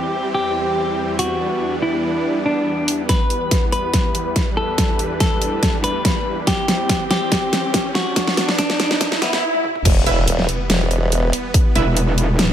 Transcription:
Already playing: supersaw synth E2 E3 G3 C4 G4, clean electric guitar G4
0.34 clean electric guitar G4
1.19 clean electric guitar F#4, open hi-hat
1.40 supersaw synth B3 D4
1.82 clean electric guitar E4
2.46 clean electric guitar D4
2.88 open hi-hat
3.09 supersaw synth E2 E3 B3 B4, clean electric guitar B4, kick, snare, closed hi-hat, riser
3.30 closed hi-hat
3.51 kick, snare, closed hi-hat
3.72 clean electric guitar B4, closed hi-hat
3.94 kick, snare, closed hi-hat
4.15 closed hi-hat
4.36 kick, snare, closed hi-hat
4.57 clean electric guitar A4
4.78 supersaw synth D4, kick, snare, closed hi-hat
4.99 closed hi-hat
5.20 clean electric guitar A4, kick, snare, closed hi-hat
5.42 closed hi-hat
5.63 kick, snare, closed hi-hat
5.84 clean electric guitar B4, closed hi-hat
6.05 kick, snare, closed hi-hat
6.47 clean electric guitar G4, kick, snare, closed hi-hat
6.68 snare, closed hi-hat
6.89 kick, snare, closed hi-hat
7.11 clean electric guitar G4, snare, closed hi-hat
7.32 kick, snare, closed hi-hat
7.53 snare, closed hi-hat
7.74 kick, snare, closed hi-hat
7.95 clean electric guitar F#4, snare
8.16 supersaw synth B3 D4, kick, snare, closed hi-hat
8.27 snare
8.37 snare, closed hi-hat
8.49 snare
8.58 clean electric guitar D4, kick, snare, closed hi-hat
8.70 snare
8.80 snare, closed hi-hat
8.91 snare
9.01 kick, snare, closed hi-hat, swell
9.12 snare
9.22 clean electric guitar B3, snare, closed hi-hat
9.33 snare
9.54 high tom
9.64 mid tom
9.75 mid tom
9.85 wobble bass E1, supersaw synth E3 G3 B3, kick, closed hi-hat, crash, impact
10.06 synth stab E4 B4 E5, closed hi-hat
10.28 wobble bass E1, closed hi-hat
10.39 snare
10.49 closed hi-hat
10.70 wobble bass E1, snare, closed hi-hat
10.91 closed hi-hat
11.12 closed hi-hat
11.33 open hi-hat
11.54 kick, closed hi-hat
11.75 wobble bass E1, synth stab E4 B4 E5, closed hi-hat
11.97 closed hi-hat
12.18 closed hi-hat
12.34 wobble bass D#1
12.39 snare, closed hi-hat

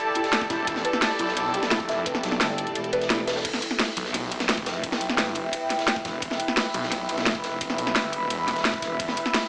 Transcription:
Already playing: ambient pad E4 G4 A4, string section A4 D5 A5
0.15 felt piano E4, closed hi-hat, ride
0.24 snare, closed hi-hat
0.33 snare, closed hi-hat, ride
0.41 kick, snare
0.50 detuned saw bass E1, felt piano E4, kick, snare, closed hi-hat, ride
0.67 detuned saw bass E1, felt piano E4, kick, closed hi-hat, ride
0.76 snare
0.85 felt piano B4, closed hi-hat, ride
0.93 snare, ride
1.02 snare, closed hi-hat, open hi-hat
1.11 ride
1.19 detuned saw bass B1, felt piano E4, closed hi-hat, ride
1.28 snare
1.37 closed hi-hat, ride
1.54 felt piano G4, closed hi-hat, ride
1.63 snare, closed hi-hat
1.71 detuned saw bass F1, felt piano E4, snare, closed hi-hat, ride
1.80 kick
1.88 felt piano E5, snare, closed hi-hat, ride
2.06 felt piano B4, kick, closed hi-hat, ride
2.15 snare
2.23 fm bass B1, snare, closed hi-hat, ride
2.32 snare
2.40 fm bass G1, snare, closed hi-hat, ride
2.58 closed hi-hat, ride
2.67 closed hi-hat
2.75 fm bass E1, closed hi-hat, ride
2.84 closed hi-hat
2.93 felt piano B4, closed hi-hat, ride
3.02 snare, closed hi-hat
3.10 felt piano E4, snare, closed hi-hat
3.19 snare
3.27 felt piano B4, snare, closed hi-hat, open hi-hat
3.36 snare, open hi-hat
3.45 detuned saw bass E1, ambient pad E4 B4 E5 G5, kick, closed hi-hat, ride, crash
3.54 snare
3.62 closed hi-hat, ride
3.71 snare, ride
3.79 snare, closed hi-hat, open hi-hat, ride
3.88 ride
3.97 detuned saw bass B1, closed hi-hat, ride
4.05 snare
4.14 snare, closed hi-hat, ride
4.32 closed hi-hat, ride
4.40 snare, closed hi-hat
4.49 detuned saw bass F1, snare, closed hi-hat, ride
4.58 kick
4.66 snare, closed hi-hat, ride
4.84 kick, closed hi-hat, ride
4.92 snare, ride
5.01 detuned saw bass B1, closed hi-hat, ride
5.10 snare, ride
5.18 detuned saw bass G1, snare, closed hi-hat, ride
5.35 closed hi-hat, ride
5.53 closed hi-hat, ride
5.70 snare, closed hi-hat, ride
5.79 snare, closed hi-hat
5.87 snare, closed hi-hat, ride
5.96 kick
6.05 detuned saw bass E1, kick, snare, closed hi-hat, ride
6.22 detuned saw bass E1, ambient pad B5, kick, closed hi-hat, ride
6.31 snare
6.40 closed hi-hat, ride
6.48 snare, ride
6.57 snare, closed hi-hat, open hi-hat, ride
6.65 ride
6.74 detuned saw bass B1, closed hi-hat, ride
6.83 snare
6.92 snare, closed hi-hat, ride
7.09 closed hi-hat, ride
7.18 snare, closed hi-hat
7.26 detuned saw bass F1, snare, closed hi-hat, ride
7.35 kick
7.44 snare, closed hi-hat, ride
7.61 kick, closed hi-hat, ride
7.70 snare
7.78 detuned saw bass B1, closed hi-hat, ride
7.87 snare
7.96 detuned saw bass G1, snare, closed hi-hat, ride
8.12 closed hi-hat, ride
8.30 detuned saw bass E1, closed hi-hat, ride
8.48 snare, closed hi-hat, ride
8.56 snare, closed hi-hat
8.65 snare, closed hi-hat, ride
8.74 kick
8.82 kick, snare, closed hi-hat, ride
9.00 detuned saw bass E1, ambient pad G5, kick, closed hi-hat, ride
9.08 snare
9.17 closed hi-hat, ride
9.26 snare, ride
9.34 snare, closed hi-hat, open hi-hat, ride
9.43 ride

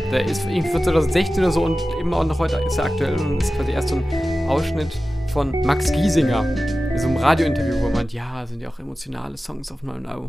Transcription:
Already playing: tonewheel organ A4
0.04 tonewheel organ G2
0.26 tonewheel organ G4, snare
0.39 closed hi-hat
0.61 tonewheel organ G2 F4, open hi-hat
0.73 tonewheel organ D2 F#4, open hi-hat
1.09 tonewheel organ G4, closed hi-hat
1.20 tonewheel organ F#2
1.31 tonewheel organ D#2, open hi-hat
1.43 tonewheel organ G#1 G#4, open hi-hat
1.67 tonewheel organ B4
1.78 closed hi-hat
1.99 tonewheel organ G#1
2.12 tonewheel organ C#2, open hi-hat
2.48 tonewheel organ B4, closed hi-hat
2.70 tonewheel organ G#4, open hi-hat
2.83 tonewheel organ F#2 A4, open hi-hat
3.08 tonewheel organ F#4
3.18 tonewheel organ A4, closed hi-hat
3.40 tonewheel organ G#4, kick, ride
3.53 tonewheel organ C#2
3.76 tonewheel organ F#4
3.88 tonewheel organ F#4, closed hi-hat
4.10 tonewheel organ E4, open hi-hat
4.22 tonewheel organ E2, open hi-hat
4.58 closed hi-hat
4.80 open hi-hat
4.93 tonewheel organ A1, open hi-hat
5.28 closed hi-hat
5.51 tonewheel organ C#2 F#4
5.62 tonewheel organ D2, open hi-hat
5.85 tonewheel organ D4, kick, ride
6.20 tonewheel organ A2 C4, open hi-hat
6.32 tonewheel organ A1, open hi-hat
6.55 tonewheel organ D4, snare
6.68 closed hi-hat
6.90 tonewheel organ E4
7.02 tonewheel organ E2, open hi-hat
7.26 tonewheel organ E4
7.38 tonewheel organ D4, closed hi-hat
7.59 tonewheel organ C#4, open hi-hat
7.72 tonewheel organ A1, open hi-hat
7.94 snare

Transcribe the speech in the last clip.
Der ist irgendwie von 2016 oder so und eben auch noch heute ist er aktuell und ist quasi erst so ein Ausschnitt von Max Giesinger. In so einem Radiointerview, wo meint, ja, sind ja auch emotionale Songs auf meinem Album,